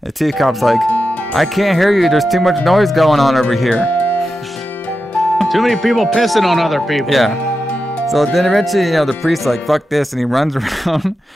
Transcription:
0.32 G2 G5
0.60 F4 A5
0.89 A#3
1.16 G3 G4 G5 A5
1.32 A#4
1.46 F4
1.74 A#4
2.02 D3 F4 F5
2.58 C3 D#5
2.87 D#4
3.14 A#3 C5 D5
3.43 G3 A#4
3.70 F3 C4 F4 G4 F5
4.00 G4
4.28 F4
4.56 C4 G4
4.84 G2 G5
5.13 F4 A5
5.41 A#3
5.69 G3 A#4 G5
5.97 D4 F5
6.13 F4
6.27 A#4 A5
6.48 A#5
6.54 D3 F4 A5
6.66 G5
6.75 A5
6.83 G5
7.11 C3 G3 A#3 D#4 A#4
7.40 D#4
7.69 A#3
7.97 A#4 F5, muted steel-string acoustic guitar stroke
8.26 F3 C4 F4 G4
8.54 G4
8.83 F4
9.11 C4 G4
9.38 G2 G3 A#3 F4 A#4 D5

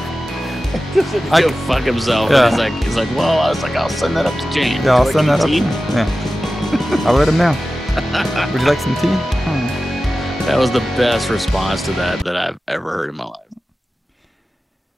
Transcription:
Already playing: E1 E2 B2 E3 E4 G#4 D#5
0.07 B5
0.13 B5
0.21 B5
0.28 B1 E2 B2 E3 B3 G#5, ride
0.38 G#5
0.46 G#5
0.55 G#5
0.64 F#1 F#2 C#3 F#3, kick, snare, ride
1.00 F#1 F#2 C#3 F#3 E4, ride
1.36 F#1 F#2 C#3 F#3 C#5, snare, ride
1.73 F#1 F#2 C#3 F#3 A#4, kick, ride
2.09 F#1 F#2 C#3 F#3 E4 C#6, snare, ride
2.18 C#6
2.24 C#6
2.32 C#6
2.40 F#1 C#6
2.44 F#2 C#3 F#3 C#4 A#5, ride
2.51 A#5
2.58 A#5
2.65 A#5
2.72 A#5
2.82 E1 C#3 E3 G#3 C#4, kick, snare, crash
3.17 E1 C#3 G#3 C#4 E4, snare, ride
3.53 E1 C#3 G#3 C#4 C#5, snare, ride
3.90 E1 C#3 G#3 C#4 G#4, snare, ride
4.26 E1 C#3 G#3 C#4 E4 B5, snare, ride
4.35 B5
4.44 B5
4.52 B5
4.62 B1 C#3 G#3 B3 C#4 F#5, snare, ride
4.72 F#5
4.80 F#5
4.88 F#5
4.98 G#1 G#2 D#3 G#3, kick, snare
5.17 snare
5.35 G#1 G#2 D#3 G#3 F#4, snare
5.53 snare
5.71 G#1 G#2 D#3 G#3 D#5, snare
5.89 snare
6.07 G#1 G#2 D#3 G#3 G#4, kick, snare
6.25 snare
6.44 G#1 G#2 D#3 G#3 F#4 C#6, snare
6.50 C#6
6.59 C#6, snare
6.66 C#6
6.74 C#6
6.80 D#2 G#2 D#3 G#3 B3 B5, snare
6.87 B5, snare
6.96 B5, snare
7.05 B5, snare
7.15 E1 E3 G#3 B3 E4, kick, crash
7.50 E1 G#3 B3 E4, ride
7.86 E1 E3 G#3 B3 E4, kick, ride
8.23 B1 G#3 B3 E4 D#5, snare, ride
8.58 E1 E3 G#3 B3 E4 G#4 B5, ride
8.67 B5
8.75 B5
8.82 B5
8.89 B5
8.95 E1 B3 E4 D#5 B5, ride
8.99 G#3
9.04 B5
9.13 B5
9.20 B5
9.30 F#1 F#3 A#3 C#4 F#4 G#5, kick, ride
9.39 G#5
9.46 G#5
9.55 G#5
9.62 G#5
9.67 F#1 A#3 C#4 F#4 G#5, ride
9.76 G#5
9.84 G#5
9.92 G#5
9.99 G#5
10.03 F#1 F#3 A#3 C#4 E4 F#4 F#5, kick, ride
10.14 F#5
10.22 F#5
10.31 F#5
10.39 F#1 A#3 C#4 F#4 C#5 F#5, snare, ride
10.49 F#5
10.55 F#5
10.64 F#5
10.72 F#3 F#5
10.76 F#1 A#3 C#4 F#4 A#4 F#5, ride
10.87 F#5
10.93 F#5
11.02 F#5
11.10 F#1 C#4 F#4 C#5 F#5, ride
11.15 A#3
11.46 E1 E3 G#3 C#4 E4, kick, crash
11.83 E1 G#3 C#4 E4, ride

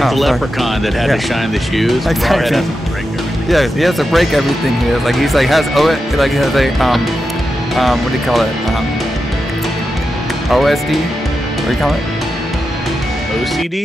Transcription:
0.10 D2 E2 B2
0.26 E1 E2 B2, kick, open hi-hat
0.42 E1 E2 B2
0.59 E1 E2 B2, snare, open hi-hat
0.75 E1 E2 B2, kick
0.91 E1 E2 B2, kick, open hi-hat
1.08 E1 E2 B2
1.24 E1 E2 B2, snare, open hi-hat
1.40 G#1 E2 B2
1.56 A1 A2 E3 A3, kick, open hi-hat
1.72 A1 A2 E3
1.88 A1 A2 E3, snare, open hi-hat
2.05 A1 A2 E3, kick
2.21 A1 A2 E3, kick, open hi-hat
2.37 A1 A2 E3
2.54 A1 A2 E3, snare, open hi-hat
2.69 F#1 A2 E3
2.85 A1 A2 E3, kick, open hi-hat
3.01 A1 A2 E3
3.18 A1 A2 E3, snare, open hi-hat
3.34 A1 A2 E3, kick
3.50 A1 A2 E3, kick, open hi-hat
3.67 A1 A2 E3
3.83 A1 A2 E3 C#5, snare
4.00 A1 A2 E3, snare
4.15 A1 A2 E3 A3 E5, kick, crash
4.31 A1 A2 E3 A3
4.48 A1 A2 E3 A3 A5, snare, crash
4.64 E2 A2 E3 A3
4.80 E1 E2 B2 E3 G#5, kick, crash
4.96 E1 E2 B2 E3
5.12 C#2 E2 B2 E3, snare, crash
5.29 D2 D3 A3 D4, kick, crash
5.44 D2 D3 A3 D4 F#5, crash
5.61 D2 D3 A3 D4
5.77 D2 D3 A3 D4 E5, snare, crash
5.93 A2 D3 A3 D4 D5
6.09 D2 D3 A3 D4, kick, crash
6.25 D2 D3 A3 D4
6.42 D2 D3 A3 D4, snare, crash
6.58 B1 D3 A3 D4 E5, kick
6.73 A1 A2 E3 A3, kick, crash
6.90 A1 A2 E3 A3
7.06 A1 A2 E3 A3 B5, snare, crash
7.17 A5
7.22 E2 A2 E3 A3
7.38 E1 E2 B2 E3 G#5, kick, crash
7.49 G#5
7.54 E1 E2 B2 E3
7.70 E1 E2 B2 E3 F#5, snare, crash
7.80 E5
7.87 D2 D3 A3 D4, kick, crash
8.03 D2 D3 A3 D4 D5, crash
8.19 D2 D3 A3 D4
8.35 D2 D3 A3 D4, snare, crash
8.51 A2 D3 A3 D4
8.67 D2 D3 A3 D4 F#5, kick, crash
8.83 D2 D3 A3 D4
8.99 D2 D3 A3 D4 D5, snare, crash
9.16 B1 D3 A3 D4, kick
9.32 A1 A2 E3 A3 E5, kick, crash
9.48 A1 A2 E3 A3
9.64 A1 A2 E3 A3 A5, snare, crash
9.81 F#1 A2 E3 A3
9.96 E1 E2 B2 E3 G#5, kick, crash
10.13 E1 E2 B2 E3
10.29 E1 E2 B2 E3, snare, crash
10.45 D2 D3 A3 D4, kick
10.61 D2 D3 A3 D4 F#5, crash
10.77 D2 D3 A3 D4
10.93 D2 D3 A3 D4 E5, snare, crash
11.09 A2 D3 A3 D4 D5
11.25 D2 D3 A3 D4, kick, crash
11.41 D2 D3 A3 D4
11.57 D2 D3 A3 D4 D5, snare, crash
11.74 G#1 D3 A3 D4, kick
11.89 A1 A2 E3 A3 E5, kick, crash
12.05 A1 A2 E3 A3
12.21 A1 A2 E3 A3 A5, snare, crash
12.37 E2 A2 E3 A3
12.53 E1 E2 B2 E3 G#5, kick, crash
12.70 E1 E2 B2 E3
12.86 C#2 E2 B2 E3, snare, crash
13.02 D2 D3 A3 D4 F#5, kick, crash
13.18 D2 D3 A3 D4 F#5, crash
13.34 D2 D3 A3 D4
13.51 D2 D3 A3 D4, snare, crash

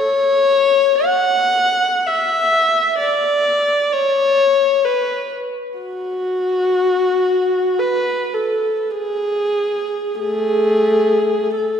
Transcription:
Already playing: C#5
1.05 F#5
2.06 E5
2.99 D5
3.92 C#5
4.84 B4
5.77 F#4
7.79 B4
8.34 A4
8.91 G#4
10.18 A3 G#4
11.57 A4

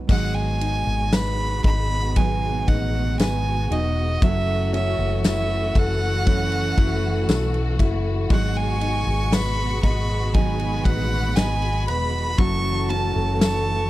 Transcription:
Already playing: B3 D#4 B4
0.07 G#1 G#2 B2 D#3 F#3 G#3 B3 F#4 F#5, kick, crash
0.12 D#4 G#4
0.34 G#5
0.61 D#4, ride
0.87 G#1
1.13 B4 B5, snare, ride, tambourine
1.64 G#1 D#4 B5, kick, ride
2.16 G#2 D#3 F#3 B3 D#4 G#4 B4 G#5, kick, ride
2.68 A1 D#4 F#5, kick, ride
3.19 G#1 B4 G#5, snare, ride, tambourine
3.70 E1 F#3 B3 D#4 G#4 D#5, ride
4.21 F#1 E3 F#3 A3 C#4 E4 E5, kick, ride
4.26 A4
4.73 C#4 E5, ride
4.99 F#1
5.24 E4 E5, snare, ride, tambourine
5.75 F#1 A4 F#5, kick, ride
6.25 F#3 C#4 E4, kick, ride
6.30 A4
6.52 ride
6.78 F#1 E4, kick, ride
7.28 B1 A4, snare, ride, tambourine
7.54 ride
7.79 F#1 E4, kick, ride
8.29 G#1 G#2 B2 D#3 F#3 G#3 B3 F#5 C#6, kick, ride
8.33 D#4 G#4
8.57 G#5
8.81 D#4, ride
9.07 G#1
9.32 B4 B5, snare, ride, tambourine
9.83 G#1 D#5 B5, kick, ride
10.33 G#2 D#3 F#3 B3 D#4 G#5 B5, kick, ride
10.37 D#4 G#4
10.59 ride
10.84 A1 B4 F#5, kick, ride
11.36 G#1 D#5 G#5, snare, ride, tambourine
11.62 ride
11.87 E1 B4 B5, ride
12.37 F#1 E3 F#3 A3 C#4 E4 A5 C#6, kick, ride
12.42 A4
12.89 C#4 A5, ride
13.16 F#1
13.40 A4 A5 C#6, snare, ride, tambourine

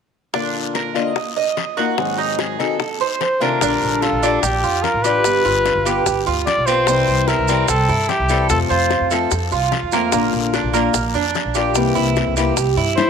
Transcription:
0.34 A#2 D3 A#3 D4 F4, high bongo, long guiro
0.55 high bongo
0.75 A#4, high bongo, short guiro
0.94 D3 A#3 D4 F4 D#5, short guiro
1.15 muted steel-string acoustic guitar stroke, high bongo, long guiro
1.36 D#5, high bongo
1.57 high bongo, low bongo, short guiro
1.77 A#3 D#4 F4 F#4 A#4, high bongo, short guiro
1.97 G#2 D#3 F#3 C4 D#4 G#4, high bongo, long guiro
2.18 D#4, high bongo
2.39 G#4, high bongo, short guiro
2.59 D#3 F#3 C4 D#4 G#4 A4, short guiro
2.80 muted steel-string acoustic guitar stroke, high bongo, long guiro
3.00 C5, high bongo
3.21 C5, high bongo, low bongo, short guiro
3.40 C3 D#3 A3 C4 D4 F4 A#4, high bongo, short guiro
3.61 A#1 D3 G3 D4 F4, high bongo, long guiro, maracas
3.82 A#1, high bongo, maracas
4.02 F4 A4, high bongo, short guiro, maracas
4.12 A#1
4.23 G3 D4 F4, short guiro, maracas
4.42 A#1 G4, muted steel-string acoustic guitar stroke, high bongo, long guiro, maracas
4.63 F2 F4, high bongo, maracas
4.83 A#4, high bongo, low bongo, short guiro, maracas
4.94 A1
5.03 G3 D4 F4 G4 B4, high bongo, short guiro, maracas
5.24 G1 G3 B3 F4, high bongo, long guiro, maracas
5.45 G1 F4, high bongo, maracas
5.66 high bongo, short guiro, maracas
5.75 G1
5.85 B3 F4 G4, short guiro, maracas
6.06 G1, muted steel-string acoustic guitar stroke, high bongo, long guiro, maracas
6.26 D2 F4, high bongo, maracas
6.46 D5, high bongo, low bongo, short guiro, maracas
6.57 B1
6.66 B3 C4 F4 C5, high bongo, short guiro, maracas
6.87 C2 C3 E3 G3 C4 E4, high bongo, long guiro, maracas
7.07 C2, high bongo, maracas
7.28 E4 A#4, high bongo, short guiro, maracas
7.38 C2
7.48 E3 G3 C4 E4, short guiro, maracas
7.68 C2 A4, muted steel-string acoustic guitar stroke, high bongo, long guiro, maracas
7.89 G2 E4, high bongo, maracas
8.09 G4, high bongo, low bongo, short guiro, maracas
8.19 C2
8.29 E3 G3 C4 E4 A4, high bongo, short guiro, maracas
8.49 F2 C3 F3 A3 C4 F4 A4, high bongo, long guiro, maracas
8.70 F2 F4 C5, high bongo, maracas
8.90 high bongo, short guiro, maracas
9.01 F2
9.11 F3 A3 C4 F4 A4, short guiro, maracas
9.31 F2, muted steel-string acoustic guitar stroke, high bongo, long guiro, maracas
9.52 C2 F4, high bongo, maracas
9.71 high bongo, low bongo, short guiro, maracas
9.83 F2
9.92 F3 A3 A#3 C4 F4, high bongo, short guiro, maracas
10.12 A#1 D3 A#3 D4 F4, high bongo, long guiro, maracas
10.33 A#1, high bongo, maracas
10.54 D4, high bongo, short guiro, maracas
10.63 A#1
10.74 A#3 D4 F4, short guiro, maracas
10.94 A#1, muted steel-string acoustic guitar stroke, high bongo, long guiro, maracas
11.14 F2 D4, high bongo, maracas
11.34 high bongo, low bongo, short guiro, maracas
11.45 A#1
11.54 A#3 D4 F4 G4, high bongo, short guiro, maracas
11.75 C2 C3 E3 A#3 C4 E4, high bongo, long guiro, maracas
11.95 C2 E4, high bongo, maracas
12.16 high bongo, short guiro, maracas
12.27 C2
12.36 E3 A#3 C4 E4 G4, short guiro, maracas
12.57 C2, muted steel-string acoustic guitar stroke, high bongo, long guiro, maracas
12.77 G2 E4, high bongo, maracas
12.97 E4 C5, high bongo, low bongo, short guiro, maracas

